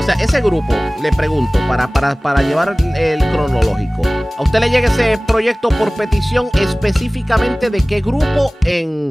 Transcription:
Already playing: fingered electric bass A1, flute B5
0.15 fingered electric bass B1, flute A5, closed hi-hat
0.29 fingered electric bass A1, flute F#5, kick, cross-stick, closed hi-hat
0.56 flute G#5
0.70 upright piano C#4 F#4 A4 C#5, clean electric guitar C#4 F#4 A4, kick, closed hi-hat
0.97 upright piano A4 C#5, flute A5, closed hi-hat
1.12 fingered electric bass F#1, kick, closed hi-hat, low conga
1.38 upright piano A4 C#5
1.53 fingered electric bass A1, upright piano C#4 F#4 A4 C#5, clean electric guitar C#4 F#4 A4, kick, closed hi-hat
1.80 closed hi-hat, high conga
1.95 kick, cross-stick, closed hi-hat
2.22 muted clean electric guitar stroke
2.37 upright piano C#4 F#4 A4 C#5, clean electric guitar C#4 F#4 A4, flute E5, kick, open hi-hat, low conga
2.63 flute F#5, closed hi-hat, high conga
2.79 fingered electric bass F#1, flute F#5, kick, closed hi-hat, low conga
3.20 fingered electric bass A1, upright piano C#4 F#4 A4 C#5, clean electric guitar C#4 F#4 A4, kick, closed hi-hat, low conga
3.48 fingered electric bass B1, closed hi-hat
3.62 fingered electric bass A1, kick, cross-stick, closed hi-hat
4.03 upright piano C#4 F#4 A4 C#5, clean electric guitar C#4 F#4 A4, flute A5, kick, closed hi-hat
4.31 closed hi-hat
4.46 fingered electric bass F#1, kick, closed hi-hat, low conga
4.87 fingered electric bass A1, upright piano C#4 F#4 A4 C#5, clean electric guitar C#4 F#4 A4, kick, cross-stick, closed hi-hat
5.13 muted clean electric guitar stroke, closed hi-hat, high conga
5.28 kick, cross-stick, closed hi-hat
5.70 upright piano C#4 F#4 A4 C#5, clean electric guitar C#4 F#4 A4, flute A5, kick, open hi-hat, low conga
5.96 closed hi-hat, high conga
6.12 fingered electric bass F#1, kick, closed hi-hat, low conga
6.53 fingered electric bass A1, upright piano C#4 F#4 A4 C#5, clean electric guitar C#4 F#4 A4, kick, closed hi-hat, low conga
6.81 fingered electric bass B1, closed hi-hat
6.96 fingered electric bass A1, kick, cross-stick, closed hi-hat, high conga
7.37 upright piano C#4 F#4 A4 C#5, clean electric guitar C#4 F#4 A4, kick, closed hi-hat, high conga
7.63 upright piano A4 C#5, closed hi-hat, high conga
7.79 fingered electric bass F#1, kick, closed hi-hat, low conga
8.05 fingered electric bass A1, upright piano A4 C#5
8.20 fingered electric bass G#1, upright piano C#4 F#4 A4 C#5, clean electric guitar C#4 F#4 A4, kick, closed hi-hat
8.47 closed hi-hat
8.62 fingered electric bass A1, kick, high tom

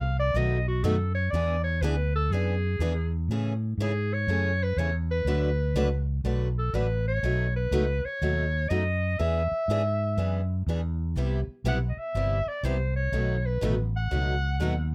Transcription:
Already playing: fretless electric bass C2, clarinet F5
0.19 clarinet D5
0.34 fretless electric bass B1, steel-string acoustic guitar B2 D#3 F#3 A3 B3 D#4 F#4 A4, clarinet D#5
0.68 clarinet F#4
0.83 fretless electric bass F#2, steel-string acoustic guitar B2 D#3 F#3 A3 B3 D#4 F#4 A4, clarinet A4
1.15 clarinet C#5
1.30 fretless electric bass E2, steel-string acoustic guitar E3 B3 B4, clarinet D5
1.35 steel-string acoustic guitar D4 G#4
1.64 clarinet C#5
1.81 fretless electric bass D2, steel-string acoustic guitar E3 B3 D4 G#4 B4, clarinet B4
2.16 clarinet A4
2.30 fretless electric bass F#2, steel-string acoustic guitar E3 B3 D4 G#4 B4, clarinet G#4
2.79 fretless electric bass E2, steel-string acoustic guitar E3 B3 D4 G#4 B4
3.28 fretless electric bass A2, steel-string acoustic guitar C#3 E3 A3 C#4 G#4
3.78 fretless electric bass G#2, steel-string acoustic guitar C#3 E3 A3
3.82 steel-string acoustic guitar C#4 G#4, clarinet G#4
4.14 clarinet C#5
4.27 fretless electric bass F#2, steel-string acoustic guitar C#3 E3 A3 C#4 G#4
4.63 clarinet B4
4.77 fretless electric bass E2, steel-string acoustic guitar C#3 E3 A3 C#4 G#4, clarinet C#5
5.11 clarinet B4
5.25 fretless electric bass D2, steel-string acoustic guitar D3 F#3 A3 D4 F#4 B4
5.74 fretless electric bass C#2, steel-string acoustic guitar D3 F#3 A3 D4 F#4 B4
6.24 fretless electric bass B1, steel-string acoustic guitar D3 F#3 A3 D4 F#4 B4
6.59 clarinet A4
6.74 fretless electric bass A1, steel-string acoustic guitar D3 F#3 A3 D4 F#4 B4, clarinet B4
7.08 clarinet C#5
7.23 fretless electric bass B1, steel-string acoustic guitar B2 F#3 A3 D#4 F#4
7.56 clarinet B4
7.71 fretless electric bass C#2, steel-string acoustic guitar B2 F#3 A3 D#4 F#4
8.05 clarinet C#5
8.22 fretless electric bass D#2, steel-string acoustic guitar B2 F#3 A3 D#4 F#4
8.69 fretless electric bass F#2, steel-string acoustic guitar B2 F#3 A3 D#4 F#4, clarinet D#5
9.19 fretless electric bass E2, steel-string acoustic guitar E3 B3 D4 G#4, clarinet E5
9.51 muted fretless electric bass stroke
9.68 fretless electric bass G#2, steel-string acoustic guitar E3 B3 D4 G#4
10.17 fretless electric bass F#2, steel-string acoustic guitar E3 B3 D4 G#4
10.67 fretless electric bass E2, steel-string acoustic guitar E3 B3 D4 G#4
11.16 fretless electric bass C2, steel-string acoustic guitar C3 G3 B3 E4 G4
11.47 muted fretless electric bass stroke
11.64 fretless electric bass B1, steel-string acoustic guitar C3 G3 B3 E4 G4, clarinet F#5
11.89 clarinet D#5
11.97 clarinet E5, muted fretless electric bass stroke
12.15 fretless electric bass G1, steel-string acoustic guitar C3 G3 B3 E4 G4
12.46 clarinet D5, muted fretless electric bass stroke
12.63 fretless electric bass C2, steel-string acoustic guitar C3 G3 B3 E4 G4, clarinet C5
12.96 clarinet C#5
13.12 fretless electric bass B1, steel-string acoustic guitar B2 D#3 F#3 A3 B3 D#4 F#4 A4
13.46 clarinet B4
13.61 fretless electric bass A1, steel-string acoustic guitar B2 D#3 F#3 A3 B3 D#4 F#4 A4
13.97 clarinet F#5
14.11 fretless electric bass C#2, steel-string acoustic guitar B2 D#3 F#3 A3 B3 D#4 F#4 A4
14.60 fretless electric bass D#2, steel-string acoustic guitar B2 D#3 F#3 A3 B3 D#4 F#4 A4

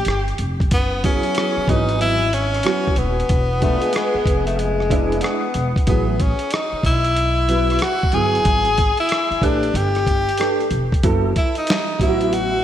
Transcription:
Already playing: tenor saxophone G4
0.05 upright bass G1, cross-stick, closed hi-hat
0.28 closed hi-hat
0.38 upright bass F1, closed hi-hat
0.60 kick, closed hi-hat
0.71 upright bass F#1, tenor saxophone B3, kick, closed hi-hat
1.03 grand piano F#3 B3 E4 G#4, tenor saxophone C#4, kick, closed hi-hat
1.23 closed hi-hat
1.35 cross-stick, closed hi-hat
1.57 muted upright bass stroke
1.67 upright bass G#1, grand piano E3 F#3 B3 B4, tenor saxophone D#4, kick, closed hi-hat
1.89 closed hi-hat
2.01 tenor saxophone E4, closed hi-hat
2.33 tenor saxophone C#4, closed hi-hat
2.54 cross-stick, closed hi-hat
2.63 grand piano F#3 B3 E4 F#4, cross-stick, closed hi-hat
2.87 kick
2.96 upright bass D#1, tenor saxophone B3, closed hi-hat
3.20 closed hi-hat
3.29 upright bass E1, kick, closed hi-hat
3.60 grand piano G#3 B3 D4 F4, tenor saxophone A3, kick, closed hi-hat
3.82 tenor saxophone G#3, closed hi-hat
3.93 tenor saxophone G#3, cross-stick, closed hi-hat
4.15 muted upright bass stroke
4.25 upright bass F1, kick, closed hi-hat
4.46 tenor saxophone A3, closed hi-hat
4.58 tenor saxophone G#3, closed hi-hat
4.80 cross-stick
4.89 grand piano G#3 B3 D4 E4, kick, closed hi-hat
5.12 closed hi-hat
5.21 tenor saxophone B3, cross-stick, closed hi-hat
5.54 upright bass E1, closed hi-hat
5.76 kick, closed hi-hat
5.86 upright bass A1, grand piano F#3 B3 E4 G#4, tenor saxophone B3, kick, closed hi-hat
6.20 tenor saxophone C#4, kick, closed hi-hat
6.39 closed hi-hat
6.51 tenor saxophone D#4, cross-stick, closed hi-hat
6.73 muted upright bass stroke
6.83 upright bass B1, tenor saxophone E4, kick, closed hi-hat
7.04 closed hi-hat
7.16 closed hi-hat
7.48 grand piano F#3 B3 E4 B4, closed hi-hat
7.70 cross-stick, closed hi-hat
7.79 tenor saxophone F#4, cross-stick, closed hi-hat
8.03 kick
8.12 upright bass G1, grand piano F#3 B3 E4 G#4, tenor saxophone G#4, closed hi-hat
8.35 closed hi-hat
8.45 upright bass G#1, kick, closed hi-hat
8.65 closed hi-hat
8.78 kick, closed hi-hat
8.97 tenor saxophone E4, closed hi-hat
9.09 cross-stick, closed hi-hat
9.31 muted upright bass stroke, closed hi-hat
9.42 upright bass A1, grand piano A3 D4 G4 B4, tenor saxophone D4, kick, closed hi-hat
9.63 closed hi-hat
9.74 upright bass G1, tenor saxophone G4, closed hi-hat
9.95 cross-stick, closed hi-hat
10.07 kick, closed hi-hat
10.29 closed hi-hat
10.38 grand piano A3 D4 G4 B4, cross-stick, closed hi-hat
10.60 closed hi-hat
10.71 upright bass E1, closed hi-hat
10.92 kick, closed hi-hat
11.03 upright bass F#1, grand piano F#3 B3 E4 A4, kick, closed hi-hat
11.36 tenor saxophone E4, kick, closed hi-hat
11.55 tenor saxophone D#4, closed hi-hat
11.67 snare, closed hi-hat
12.00 upright bass A1, grand piano F#3 B3 E4 F4, tenor saxophone E4, kick, closed hi-hat
12.08 grand piano F#4
12.21 closed hi-hat
12.33 tenor saxophone F#4, closed hi-hat

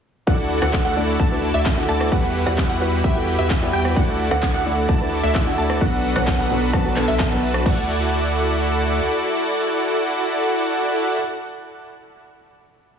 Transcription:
0.27 sub bass D2, felt piano D3 A3 E4 F#4 D5, supersaw synth E4 F#4 A4 D5 F#5, synth pluck F#5, kick, closed hi-hat
0.50 open hi-hat
0.61 sub bass D2, felt piano D3 A3 E4 F#4 F#5, supersaw synth E4 F#4 A4 D5 F#5, synth pluck F#5, cross-stick, closed hi-hat
0.73 kick, clap, closed hi-hat
0.85 sub bass D2, supersaw synth E4 F#4 A4 D5 F#5, synth pluck F#5, closed hi-hat
0.96 felt piano D3 A3 E4 F#4 D5, open hi-hat
1.08 closed hi-hat
1.19 sub bass D2, supersaw synth E4 F#4 A4 D5 A5, synth pluck A5, kick, closed hi-hat
1.31 felt piano D3 A3 E4 F#4 B4
1.43 open hi-hat
1.54 sub bass D2, supersaw synth E4 F#4 A4 D5 E5, synth pluck E5, closed hi-hat
1.66 kick, clap, closed hi-hat
1.77 felt piano D3 A3 E4 F#4 F#5
1.89 sub bass D2, supersaw synth E4 F#4 A4 D5 A5, synth pluck A5, open hi-hat
2.01 cross-stick
2.11 sub bass E2, felt piano G3 E4 B4 F#5, supersaw synth E4 F#4 G4 B4 F#5, synth pluck F#5, kick, closed hi-hat
2.35 open hi-hat
2.46 sub bass E2, felt piano G3 E4 F#4 D5, supersaw synth E4 F#4 G4 B4 F#5, synth pluck F#5, cross-stick, closed hi-hat
2.58 kick, clap, closed hi-hat
2.69 sub bass E2, supersaw synth E4 F#4 G4 B4 F#5, synth pluck F#5, closed hi-hat
2.81 felt piano G3 E4 F#4 B4, open hi-hat
2.93 closed hi-hat
3.04 sub bass E2, supersaw synth E4 F#4 G4 B4 G5, synth pluck E5, kick, closed hi-hat
3.15 felt piano G3 E4 F#4 A4
3.27 open hi-hat
3.39 sub bass E2, supersaw synth E4 F#4 G4 B4 E5, synth pluck E5, closed hi-hat
3.50 kick, clap, closed hi-hat
3.61 felt piano G3 E4 F#4 D5
3.73 sub bass E2, supersaw synth E4 F#4 G4 B4 G5, synth pluck G5, open hi-hat
3.85 cross-stick, closed hi-hat
3.96 sub bass D2, felt piano D3 A3 E4 F#4 D5, supersaw synth D5 F#5, synth pluck F#5, kick, closed hi-hat
4.20 open hi-hat
4.30 sub bass D2, felt piano D3 A3 E4 F#4 F#5, supersaw synth E4 F#4 A4 D5 F#5, synth pluck F#5, cross-stick
4.43 kick, clap, closed hi-hat
4.54 sub bass D2, supersaw synth E4 F#4 A4 D5 F#5, synth pluck F#5, closed hi-hat
4.65 felt piano D3 A3 E4 F#4 D5, open hi-hat
4.77 closed hi-hat
4.89 sub bass D2, supersaw synth E4 F#4 A4 D5 A5, synth pluck A5, kick, closed hi-hat
5.00 felt piano D3 A3 E4 F#4 B4
5.12 open hi-hat
5.23 sub bass D2, supersaw synth E4 F#4 A4 D5 E5, synth pluck E5, closed hi-hat
5.35 kick, clap, closed hi-hat
5.46 felt piano D3 A3 E4 F#4 F#5
5.58 sub bass D2, supersaw synth E4 F#4 A4 D5 A5, synth pluck A5, open hi-hat
5.70 cross-stick, closed hi-hat
5.81 sub bass B1, felt piano B2 F#3 B3 D4 A4, supersaw synth D4 F#4 A4 B4 F#5, synth pluck F#5, kick, closed hi-hat
5.93 closed hi-hat
6.04 open hi-hat
6.15 sub bass B1, felt piano B2 F#3 B3 D4 C#5, supersaw synth D4 F#4 A4 B4 F#5, synth pluck F#5, cross-stick
6.27 kick, clap, closed hi-hat
6.39 sub bass B1, supersaw synth D4 F#4 A4 B4 F#5, synth pluck F#5, closed hi-hat
6.50 felt piano B2 F#3 B3 D4 A4, open hi-hat
6.62 closed hi-hat
6.73 sub bass B1, supersaw synth D4 F#4 B4, synth pluck A5, kick, cross-stick, closed hi-hat
6.84 felt piano B2 F#3 B3 D4 F#4
6.96 felt piano B2 F#3 B3 D4 A4, clap, open hi-hat
7.08 sub bass B1, supersaw synth D4 F#4 A4 B4 E5, synth pluck E5, closed hi-hat
7.19 sub bass B1, supersaw synth D4 F#4 A4 B4 A5, synth pluck A5, kick, clap, closed hi-hat
7.30 felt piano B2 F#3 B3 D4 B4
7.43 open hi-hat
7.54 cross-stick
7.64 sub bass D2, felt piano A3 E4 F#4 D5, supersaw synth E4 F#4 A4 D5 F#5, synth pluck F#5, kick, crash

